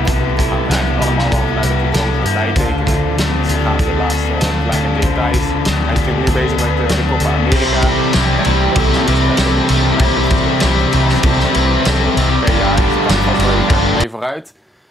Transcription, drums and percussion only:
0.07 kick, closed hi-hat
0.39 kick, closed hi-hat
0.71 snare, closed hi-hat
1.02 closed hi-hat
1.19 snare
1.32 kick, closed hi-hat
1.63 closed hi-hat
1.94 snare, closed hi-hat
2.25 closed hi-hat
2.56 kick, closed hi-hat
2.87 kick, closed hi-hat
3.18 snare, closed hi-hat
3.49 closed hi-hat
3.79 kick, closed hi-hat
4.10 closed hi-hat
4.41 snare, closed hi-hat
4.72 closed hi-hat
5.02 kick, closed hi-hat
5.34 kick, closed hi-hat
5.65 snare, closed hi-hat
5.96 kick, closed hi-hat
6.27 kick, closed hi-hat
6.58 closed hi-hat
6.89 snare, closed hi-hat
7.20 closed hi-hat
7.52 kick, crash
7.82 kick, crash
8.13 snare, tambourine, crash
8.45 crash
8.76 kick, crash
8.93 snare
9.07 crash
9.37 snare, tambourine, crash
9.69 crash
9.99 kick, crash
10.30 kick, crash
10.60 snare, tambourine, crash
10.93 crash
11.09 snare
11.23 kick, crash
11.40 snare
11.54 crash
11.85 snare, tambourine, crash
12.17 crash
12.47 kick, crash
12.77 kick, crash
13.09 snare, tambourine, crash
13.40 crash
13.70 kick, crash
14.00 crash

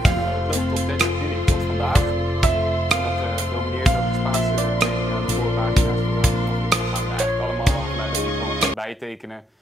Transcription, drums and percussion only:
0.05 kick, closed hi-hat
0.53 closed hi-hat
0.76 closed hi-hat
1.00 cross-stick, closed hi-hat
1.48 kick, closed hi-hat
1.95 kick, closed hi-hat
2.43 kick, closed hi-hat
2.91 cross-stick, closed hi-hat
3.38 closed hi-hat
3.86 kick, closed hi-hat
4.34 closed hi-hat
4.58 closed hi-hat
4.81 cross-stick, closed hi-hat
5.29 closed hi-hat
5.76 kick, closed hi-hat
6.24 kick, closed hi-hat
6.72 cross-stick, closed hi-hat
6.96 closed hi-hat
7.19 closed hi-hat
7.67 kick, closed hi-hat
8.15 closed hi-hat
8.61 cross-stick, closed hi-hat

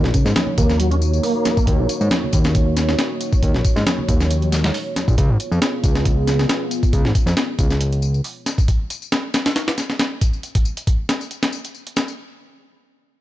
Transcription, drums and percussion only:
0.04 snare
0.14 kick, closed hi-hat, tambourine
0.26 snare, tambourine
0.36 snare, closed hi-hat, tambourine, high conga
0.47 low conga
0.58 kick, closed hi-hat, tambourine, low conga
0.69 snare, tambourine, high conga
0.80 closed hi-hat, tambourine
0.91 closed hi-hat, high conga
1.02 tambourine
1.13 tambourine
1.23 open hi-hat, tambourine
1.45 snare, closed hi-hat, tambourine, high conga
1.57 kick, tambourine
1.67 kick, closed hi-hat
1.89 closed hi-hat, tambourine
2.01 tambourine
2.11 snare, closed hi-hat, tambourine, high conga
2.24 low conga
2.33 kick, closed hi-hat, tambourine, low conga
2.44 snare, tambourine
2.55 kick, closed hi-hat, tambourine
2.77 snare, closed hi-hat, tambourine
2.89 snare, tambourine
2.99 snare, closed hi-hat, tambourine
3.21 closed hi-hat, tambourine
3.32 kick, tambourine
3.42 kick, closed hi-hat, tambourine
3.55 snare
3.65 kick, closed hi-hat, tambourine
3.77 snare, tambourine
3.86 snare, closed hi-hat, tambourine, high conga
3.98 low conga
4.08 kick, closed hi-hat, tambourine, low conga
4.20 snare, tambourine, high conga
4.31 closed hi-hat, tambourine
4.42 closed hi-hat, high conga
4.52 snare, closed hi-hat, tambourine
4.64 snare, tambourine
4.74 open hi-hat, tambourine
4.96 snare, closed hi-hat, tambourine, high conga
5.08 kick, tambourine
5.18 kick, closed hi-hat, tambourine
5.40 closed hi-hat, tambourine
5.52 tambourine
5.62 snare, closed hi-hat, tambourine
5.84 kick, closed hi-hat, tambourine
5.95 snare, tambourine
6.05 kick, closed hi-hat, tambourine
6.27 snare, closed hi-hat, tambourine
6.39 snare, tambourine
6.49 snare, closed hi-hat, tambourine
6.71 closed hi-hat, tambourine
6.83 kick, tambourine
6.93 kick, closed hi-hat, tambourine
7.05 snare
7.15 kick, closed hi-hat, tambourine
7.27 snare, tambourine
7.37 snare, closed hi-hat, tambourine
7.59 kick, closed hi-hat, tambourine
7.70 snare, tambourine
7.80 closed hi-hat, tambourine
7.93 closed hi-hat
8.02 tambourine
8.14 tambourine
8.24 open hi-hat, tambourine
8.46 snare, closed hi-hat, tambourine
8.58 kick, tambourine
8.68 kick, closed hi-hat, tambourine
8.90 closed hi-hat, tambourine
9.02 tambourine
9.12 snare, closed hi-hat, tambourine
9.34 snare, closed hi-hat, tambourine
9.46 snare, closed hi-hat, tambourine
9.56 snare, closed hi-hat, tambourine
9.68 snare, closed hi-hat
9.78 snare, closed hi-hat, tambourine
9.90 snare, tambourine
9.99 snare, closed hi-hat, tambourine
10.21 kick, closed hi-hat, tambourine
10.33 tambourine
10.43 closed hi-hat, tambourine
10.55 kick, closed hi-hat
10.65 tambourine
10.77 closed hi-hat, tambourine
10.87 kick, closed hi-hat, tambourine
11.09 snare, closed hi-hat, tambourine
11.21 tambourine
11.31 closed hi-hat, tambourine
11.43 snare, closed hi-hat
11.53 tambourine
11.64 closed hi-hat, tambourine
11.75 tambourine
11.87 closed hi-hat
11.96 snare, closed hi-hat, tambourine
12.08 tambourine

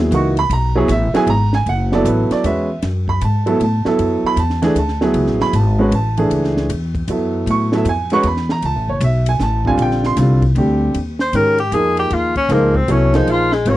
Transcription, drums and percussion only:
0.12 hi-hat pedal, ride
0.37 ride
0.51 ride
0.89 hi-hat pedal, ride
1.15 snare, ride
1.27 ride
1.53 snare
1.66 ride
1.92 snare
2.05 hi-hat pedal, ride
2.31 snare, ride
2.44 hi-hat pedal, ride
2.82 snare, ride
3.08 kick
3.21 hi-hat pedal, ride
3.47 ride
3.61 ride
3.85 snare
3.99 ride
4.37 hi-hat pedal, ride
4.50 snare
4.62 snare, ride
4.76 hi-hat pedal, ride
4.88 snare
5.01 snare
5.14 ride
5.27 snare
5.40 snare
5.53 hi-hat pedal, ride
5.92 ride
6.17 ride
6.31 ride
6.44 snare
6.57 snare
6.70 hi-hat pedal, ride
6.95 kick, ride
7.08 hi-hat pedal, ride
7.47 ride
7.72 snare
7.85 hi-hat pedal, ride
8.10 ride
8.23 ride
8.37 snare
8.49 snare
8.62 ride
9.01 hi-hat pedal, ride
9.26 ride
9.40 snare, hi-hat pedal
9.65 kick
9.79 ride
9.91 snare
10.04 snare
10.17 snare, hi-hat pedal, ride
10.42 kick, ride
10.56 ride
10.94 ride
11.19 snare
11.33 hi-hat pedal, ride
11.58 ride
11.72 hi-hat pedal, ride
11.97 ride
12.10 ride
12.36 kick, ride
12.50 snare, ride
12.75 kick
12.88 hi-hat pedal, ride
13.14 snare, ride
13.27 ride
13.52 snare
13.66 hi-hat pedal, ride

